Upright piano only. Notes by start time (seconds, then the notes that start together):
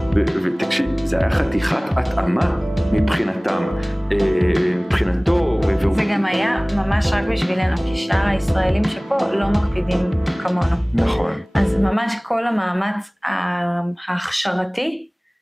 Already playing: A2 G3 B3 C4 E4
0.60 A2 G3 B3 C4 E4
1.32 A2 G3 B3 C4 E4
2.05 A2 G3 B3 C4 E4
2.40 G2 F3 A3 B3 D4 E4
2.77 G2 F3 A3 B3 D4 E4
3.48 G2 F3 A3 B3 D4 E4
4.19 G2 F3 A3 B3 D4 E4
5.25 A2 G3 B3 C4 E4
5.60 A2 G3 B3 C4 E4
6.31 A2 G3 B3 C4 E4
7.04 A2 G3 B3 C4 E4
7.76 A2 G3 B3 C4 E4
8.11 G2 F3 A3 B3 D4 E4
8.48 G2 F3 A3 B3 D4 E4
9.19 G2 F3 A3 B3 D4 E4
9.91 G2 F3 A3 B3 D4 E4
10.98 G3 B3 C4 E4
11.54 G3 B3 C4 E4